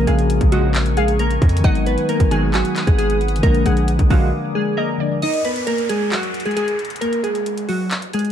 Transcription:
Already playing: tine electric piano C#3 F3 G#3 A#3 C#4, ambient pad A#4 G#5 C#6
0.07 808-style bass A#1, synth keys G#3 G#4, synth pluck F5, closed hi-hat
0.19 closed hi-hat
0.30 closed hi-hat
0.41 808-style bass A#1, kick, closed hi-hat
0.52 analog polysynth C#3 F3 G#3, synth keys F#3 F#4, synth pluck D#5, closed hi-hat
0.74 clap, closed hi-hat
0.86 closed hi-hat
0.97 synth keys G#3 G#4, synth pluck F5, closed hi-hat
1.08 closed hi-hat
1.19 synth keys A#3 A#4, closed hi-hat
1.31 closed hi-hat
1.42 808-style bass F2, kick, closed hi-hat
1.49 closed hi-hat
1.57 tine electric piano D#3, closed hi-hat
1.62 808-style bass G#1, tine electric piano F#3 G#3, synth keys D#4 D#5, ambient pad B4 F#5 D#6, synth pluck F#5, kick, closed hi-hat
1.67 tine electric piano B3 D#4
1.75 closed hi-hat
1.86 synth keys B3 B4, closed hi-hat
1.98 closed hi-hat
2.09 synth keys A#3 A#4, closed hi-hat
2.20 808-style bass G#1, kick, closed hi-hat
2.31 analog polysynth B2 D#3 F#3, synth keys G#3 G#4, synth pluck G#5, closed hi-hat
2.54 synth keys F#3 F#4, synth pluck G#5, clap, closed hi-hat
2.65 closed hi-hat
2.76 clap, closed hi-hat
2.87 808-style bass G#1, synth keys G#3 G#4, kick, closed hi-hat
2.98 synth keys G#3 G#4, closed hi-hat
3.10 closed hi-hat
3.21 closed hi-hat
3.28 closed hi-hat
3.36 tine electric piano D3, closed hi-hat
3.41 808-style bass A#1, tine electric piano F3 G#3, synth keys A#3 A#4, ambient pad A#4 D5 G#5 D6, kick, closed hi-hat
3.46 tine electric piano A#3 D4
3.54 closed hi-hat
3.66 808-style bass A#1, synth keys G#3 G#4, synth pluck F#5, closed hi-hat
3.77 closed hi-hat
3.88 closed hi-hat
3.99 808-style bass A#1, kick, closed hi-hat
4.10 808-style bass A#1, analog polysynth D3 F3 G#3, synth keys F#3 F#4, synth pluck F5, kick, open hi-hat
4.55 synth keys G#3 G#4
4.77 synth keys A#3 A#4, synth pluck D#5
4.97 tine electric piano D3 F3 G#3 A#3, synth pluck D5
5.02 tine electric piano D4
5.22 synth keys D#4 D#5, closed hi-hat, downlifter
5.33 closed hi-hat
5.45 synth keys B3 B4, closed hi-hat
5.56 closed hi-hat
5.67 synth keys A#3 A#4, closed hi-hat
5.78 closed hi-hat
5.89 synth keys G#3 G#4, closed hi-hat
6.12 synth keys F#3 F#4, clap, closed hi-hat
6.23 closed hi-hat
6.34 closed hi-hat
6.40 closed hi-hat
6.45 synth keys G#3 G#4, closed hi-hat
6.51 closed hi-hat
6.56 synth keys G#3 G#4, closed hi-hat
6.68 closed hi-hat
6.79 closed hi-hat
6.85 closed hi-hat
6.90 closed hi-hat
6.96 closed hi-hat
7.01 synth keys A#3 A#4, closed hi-hat
7.13 closed hi-hat
7.24 synth keys G#3 G#4, closed hi-hat
7.35 closed hi-hat
7.46 closed hi-hat
7.57 closed hi-hat
7.69 synth keys F#3 F#4, open hi-hat
7.91 clap, closed hi-hat
8.02 closed hi-hat
8.13 synth keys G#3 G#4, closed hi-hat
8.19 closed hi-hat
8.25 closed hi-hat

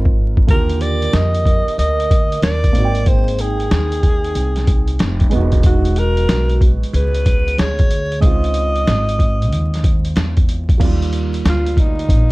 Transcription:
Already playing: upright bass G#1, grand piano C4 D#4 F4 A#4
0.05 kick
0.37 kick
0.47 upright bass D#2, grand piano D3 A#3 F4, vibraphone G4, alto saxophone A#4, kick, closed hi-hat
0.52 grand piano G4
0.69 closed hi-hat
0.81 vibraphone A#4, alto saxophone D5, closed hi-hat
1.02 closed hi-hat
1.13 upright bass F2, vibraphone A#4, alto saxophone D#5, snare, closed hi-hat
1.35 closed hi-hat
1.46 kick, closed hi-hat
1.67 muted upright bass stroke, closed hi-hat
1.78 upright bass D2, vibraphone A#4, alto saxophone D#5, closed hi-hat
2.00 closed hi-hat
2.11 kick, closed hi-hat
2.32 closed hi-hat
2.42 upright bass D#2, vibraphone A#4, alto saxophone D5, snare, closed hi-hat
2.64 kick, closed hi-hat
2.73 upright bass G#1, grand piano A#3 C4 D#4, closed hi-hat
2.78 grand piano F#4
2.85 grand piano G5
2.95 closed hi-hat
3.06 vibraphone G#4, alto saxophone C5, kick, closed hi-hat
3.28 closed hi-hat
3.39 vibraphone D#4, alto saxophone G#4, closed hi-hat
3.60 closed hi-hat
3.71 upright bass D#2, snare, closed hi-hat
3.92 closed hi-hat
4.03 kick, closed hi-hat
4.24 closed hi-hat
4.35 upright bass C2, closed hi-hat
4.56 snare, closed hi-hat
4.67 kick, closed hi-hat
4.88 closed hi-hat
4.99 upright bass F1, snare, closed hi-hat
5.20 kick, closed hi-hat
5.30 upright bass E1, grand piano G#3 B3 D#4, closed hi-hat
5.35 grand piano F#4
5.52 kick, closed hi-hat
5.63 vibraphone D#4, alto saxophone F#4, kick, closed hi-hat
5.85 closed hi-hat
5.96 vibraphone F#4, alto saxophone A#4, closed hi-hat
6.17 closed hi-hat
6.29 upright bass B1, snare, closed hi-hat
6.50 closed hi-hat
6.61 kick, closed hi-hat
6.83 muted upright bass stroke, closed hi-hat
6.93 upright bass C#2, vibraphone G#4, alto saxophone B4, closed hi-hat
7.14 closed hi-hat
7.26 kick, closed hi-hat
7.48 closed hi-hat
7.58 upright bass D2, vibraphone G#4, alto saxophone C#5, snare, closed hi-hat
7.79 kick, closed hi-hat
7.91 closed hi-hat
8.12 closed hi-hat
8.20 upright bass C#2, grand piano G#3 C4 D#4, vibraphone C5, alto saxophone D#5, kick, closed hi-hat
8.25 grand piano F4
8.44 closed hi-hat
8.54 closed hi-hat
8.76 closed hi-hat
8.87 upright bass G#1, snare, closed hi-hat
9.09 closed hi-hat
9.19 kick, closed hi-hat
9.42 closed hi-hat
9.52 upright bass D#2, closed hi-hat
9.74 snare, closed hi-hat
9.84 kick, closed hi-hat
10.05 closed hi-hat
10.16 upright bass E2, snare, closed hi-hat
10.37 kick, closed hi-hat
10.49 closed hi-hat
10.69 kick, closed hi-hat
10.78 upright bass D#2, grand piano F#3 A#3 D5, kick, closed hi-hat, crash
10.83 grand piano G3 F4
11.02 closed hi-hat
11.13 closed hi-hat
11.34 closed hi-hat
11.45 upright bass D2, snare, closed hi-hat
11.49 alto saxophone F4
11.66 closed hi-hat
11.77 alto saxophone D#4, kick, closed hi-hat
11.99 closed hi-hat
12.09 upright bass A#1, kick, closed hi-hat

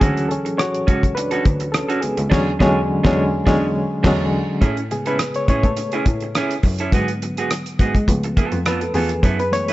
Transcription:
0.00 cello D2, reed electric piano E3 F#3 C#4 G#4, clean electric guitar C#4 F#4 A4, kick, closed hi-hat
0.17 closed hi-hat
0.29 reed electric piano C#4 A4, closed hi-hat
0.45 muted clean electric guitar stroke, closed hi-hat
0.58 reed electric piano F#4 C#5, muted clean electric guitar stroke, cross-stick, closed hi-hat
0.74 closed hi-hat
0.87 cello C#2, clean electric guitar C#4 F#4 A4, kick, closed hi-hat
1.03 muted clean electric guitar stroke, kick, closed hi-hat
1.15 reed electric piano D4 B4, muted clean electric guitar stroke, closed hi-hat
1.31 clean electric guitar C#4 F#4 A4, closed hi-hat
1.45 cello D2, muted clean electric guitar stroke, kick, closed hi-hat
1.60 muted clean electric guitar stroke, closed hi-hat
1.72 reed electric piano A4, muted clean electric guitar stroke, cross-stick, closed hi-hat
1.76 reed electric piano C#4
1.89 clean electric guitar C#4 F#4 A4, closed hi-hat
2.01 cello C#2, reed electric piano B3 G#4, muted clean electric guitar stroke, closed hi-hat
2.17 cello C#2, muted clean electric guitar stroke, closed hi-hat
2.30 cello E2, reed electric piano D3 F#3 G#3 C#4, clean electric guitar D4 G#4 C#5, kick, snare, crash
2.59 cello E2, reed electric piano D3 F#3 G#3 C#4, clean electric guitar D4 G#4 C#5, kick, snare
3.03 cello E2, reed electric piano D3 F#3 G#3 C#4, clean electric guitar D4 G#4 C#5, kick, snare
3.46 cello E2, reed electric piano D3 F#3 G#3 C#4, clean electric guitar D4 G#4 C#5, kick, snare
4.03 cello E2, reed electric piano D3 F#3 G#3 C#4, clean electric guitar D4 G#4 C#5, kick, snare, crash
4.61 cello A2, clean electric guitar C#4 E4 G#4, kick, closed hi-hat
4.77 muted clean electric guitar stroke, closed hi-hat
4.91 reed electric piano C#3 G#3 B3 G#4, muted clean electric guitar stroke, closed hi-hat
5.06 cello A2, clean electric guitar C#4 E4 A4, reed electric piano B4, closed hi-hat
5.19 muted clean electric guitar stroke, cross-stick, closed hi-hat
5.34 reed electric piano C#5, closed hi-hat
5.48 cello A2, clean electric guitar C#4 E4 G#4, reed electric piano C#5, kick, closed hi-hat
5.63 cello A3, reed electric piano A4, muted clean electric guitar stroke, kick, closed hi-hat
5.77 muted clean electric guitar stroke, closed hi-hat
5.92 clean electric guitar C#4 E4 G#4, reed electric piano E4, closed hi-hat
6.06 cello A2, muted clean electric guitar stroke, kick, closed hi-hat
6.20 muted clean electric guitar stroke, closed hi-hat
6.35 clean electric guitar C#4 E4 G#4, cross-stick, closed hi-hat
6.51 closed hi-hat
6.63 cello F#2, muted clean electric guitar stroke, kick, open hi-hat
6.78 clean electric guitar C#4 E4 A4, closed hi-hat
6.92 cello G#2, reed electric piano D3 F#3 B3, clean electric guitar B3 F#4 G#4, kick, closed hi-hat
7.08 muted clean electric guitar stroke, closed hi-hat
7.22 muted clean electric guitar stroke, closed hi-hat
7.37 cello G#2, clean electric guitar B3 F#4 G#4, closed hi-hat
7.50 muted clean electric guitar stroke, cross-stick, closed hi-hat
7.66 closed hi-hat
7.79 cello G#2, clean electric guitar B3 F#4 G#4, kick, closed hi-hat
7.95 cello G#3, muted clean electric guitar stroke, kick, closed hi-hat
8.08 cello C#2, reed electric piano F3 A3 B3, kick, closed hi-hat
8.23 muted clean electric guitar stroke, closed hi-hat
8.37 clean electric guitar B3 F4 A4, kick, closed hi-hat
8.52 cello F2, muted clean electric guitar stroke, closed hi-hat
8.66 clean electric guitar B3 F4 A4, reed electric piano B4, cross-stick, closed hi-hat
8.81 reed electric piano A4, muted clean electric guitar stroke, closed hi-hat
8.94 cello E2, clean electric guitar B3 F4 A4, reed electric piano G#4, open hi-hat
9.09 muted clean electric guitar stroke, closed hi-hat
9.23 cello F#2, clean electric guitar B3 E4 A4, kick, closed hi-hat
9.39 reed electric piano B4, muted clean electric guitar stroke, closed hi-hat
9.51 reed electric piano E3 G#3 A3 B3 C#5, muted clean electric guitar stroke, closed hi-hat
9.67 cello F#2, clean electric guitar E4 B4, closed hi-hat

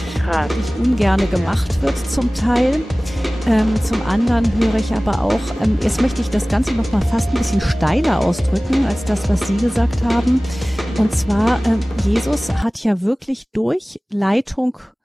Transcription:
Already playing: analog synth pad F3 D4 D#4 A#4
0.07 high bongo
0.16 808-style bass C2, kick, closed hi-hat, ride
0.33 closed hi-hat, ride, high bongo, cabasa
0.42 808-style bass C2, snare, cabasa
0.49 snare, closed hi-hat, ride, high bongo
0.59 snare
0.67 808-style bass D#2, snare, closed hi-hat, ride, cabasa
0.75 808-style bass C2, high bongo, cabasa
0.84 closed hi-hat, ride
0.92 high bongo
1.01 kick, snare, closed hi-hat, ride, cabasa
1.18 808-style bass G1, snare, closed hi-hat, ride, high bongo, cabasa
1.28 808-style bass A#1, snare
1.36 808-style bass F2, closed hi-hat, ride, high bongo, cabasa
1.44 snare
1.53 808-style bass A#1, analog synth pad G#3 C#4 C5, kick, closed hi-hat, ride, high bongo
1.70 kick, closed hi-hat, ride, high bongo, cabasa
1.79 808-style bass A#1, snare
1.87 snare, closed hi-hat, ride
1.96 snare, high bongo
2.04 808-style bass C#2, closed hi-hat, ride, cabasa
2.13 808-style bass A#1, high bongo, cabasa
2.21 closed hi-hat, ride
2.38 kick, closed hi-hat, ride, high bongo, cabasa
2.55 snare, closed hi-hat, ride, high bongo, cabasa
2.65 snare
2.73 snare, closed hi-hat, ride, cabasa
2.81 high bongo
2.90 808-style bass A#1, kick, closed hi-hat, ride
2.99 high bongo
3.07 closed hi-hat, ride, cabasa
3.16 808-style bass A#1, snare, cabasa
3.24 snare, closed hi-hat, ride, high bongo
3.33 snare
3.41 808-style bass C#2, snare, closed hi-hat, ride, high bongo, cabasa
3.51 808-style bass A#1, cabasa
3.59 snare, closed hi-hat, ride
3.67 snare, ride, high bongo
3.76 kick, snare, closed hi-hat, ride, cabasa
3.85 high bongo
3.93 snare, closed hi-hat, ride, cabasa
4.02 snare
4.10 closed hi-hat, ride, high bongo, cabasa
4.19 snare
4.27 808-style bass A#1, kick, closed hi-hat, ride, high bongo
4.44 kick, closed hi-hat, ride, cabasa
4.53 808-style bass A#1, snare, high bongo
4.61 snare, closed hi-hat, ride
4.70 snare, high bongo
4.79 808-style bass C#2, closed hi-hat, ride, cabasa
4.88 808-style bass A#1, cabasa
4.95 closed hi-hat, ride, high bongo
5.13 kick, closed hi-hat, ride, high bongo, cabasa
5.30 snare, closed hi-hat, ride, cabasa
5.39 snare, high bongo
5.47 snare, closed hi-hat, ride, cabasa
5.56 high bongo
5.63 808-style bass A#1, kick, closed hi-hat, ride
5.81 kick, snare, closed hi-hat, ride, high bongo, cabasa
5.86 snare, ride
5.90 808-style bass A#1, snare, ride, cabasa
5.98 snare, closed hi-hat, ride, high bongo
6.08 snare
6.15 808-style bass C#2, snare, closed hi-hat, ride, cabasa
6.25 808-style bass A#1, high bongo, cabasa
6.32 snare, closed hi-hat, ride
6.42 high bongo
6.50 kick, closed hi-hat, cabasa
6.67 snare, closed hi-hat, ride, high bongo, cabasa
6.76 808-style bass A#1
6.84 808-style bass A#1, closed hi-hat, ride, high bongo, cabasa
6.93 808-style bass D#2, ride
7.01 808-style bass C2, analog synth pad F3 C4 D#4 A#4, vibraphone F5, kick, closed hi-hat, ride, crash, high bongo
7.19 kick, closed hi-hat, ride, high bongo, cabasa
7.27 808-style bass C2, snare
7.36 snare, closed hi-hat, ride
7.44 snare, high bongo
7.53 808-style bass D#2, closed hi-hat, ride, cabasa
7.62 808-style bass C2, high bongo, cabasa
7.69 vibraphone D#5, closed hi-hat, ride
7.87 kick, closed hi-hat, ride, high bongo, cabasa
8.04 vibraphone D5, snare, closed hi-hat, ride, high bongo, cabasa
8.13 snare
8.21 snare, closed hi-hat, ride, cabasa
8.31 high bongo
8.38 808-style bass C2, vibraphone C5, kick, closed hi-hat, ride
8.48 high bongo
8.56 closed hi-hat, ride, cabasa
8.65 808-style bass C2, snare, cabasa
8.73 vibraphone D#5, snare, closed hi-hat, ride, high bongo
8.82 snare
8.90 808-style bass D#2, snare, closed hi-hat, ride, high bongo, cabasa
8.99 808-style bass C2, cabasa
9.07 snare, closed hi-hat, ride
9.16 snare, ride, high bongo
9.24 kick, snare, closed hi-hat, ride, cabasa
9.34 high bongo
9.41 snare, closed hi-hat, ride, cabasa
9.50 snare
9.58 closed hi-hat, ride, high bongo, cabasa
9.67 snare
9.75 808-style bass C2, kick, closed hi-hat, ride, high bongo
9.93 kick, closed hi-hat, ride, cabasa
10.01 808-style bass C2, snare, high bongo
10.10 snare, closed hi-hat, ride
10.19 snare, high bongo
10.27 808-style bass D#2, closed hi-hat, ride, cabasa
10.36 808-style bass C2, cabasa
10.44 closed hi-hat, ride, high bongo
10.61 kick, closed hi-hat, ride, high bongo, cabasa
10.79 snare, closed hi-hat, ride, cabasa
10.87 snare, high bongo
10.96 snare, closed hi-hat, ride, cabasa
11.05 high bongo
11.13 808-style bass C2, kick, closed hi-hat, ride
11.30 closed hi-hat, ride, high bongo, cabasa
11.39 808-style bass C2, snare, cabasa
11.47 snare, closed hi-hat, ride, high bongo
11.56 snare
11.64 808-style bass D#2, snare, closed hi-hat, ride, cabasa
11.72 808-style bass C2, high bongo, cabasa
11.81 closed hi-hat, ride
11.91 high bongo
11.98 kick, snare, closed hi-hat, ride, cabasa
12.15 snare, closed hi-hat, ride, high bongo, cabasa
12.24 snare
12.33 closed hi-hat, ride, high bongo, cabasa
12.41 snare
12.50 808-style bass A#1, analog synth pad G#3 C#4 C6, vibraphone G5, kick, closed hi-hat, ride, high bongo

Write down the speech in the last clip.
wirklich ungerne gemacht ja. wird zum Teil. Ähm, zum anderen höre ich aber auch, ähm, jetzt möchte ich das Ganze noch mal fast ein bisschen steiler ausdrücken als das, was Sie gesagt haben. Und zwar, ähm, Jesus hat ja wirklich durch Leitung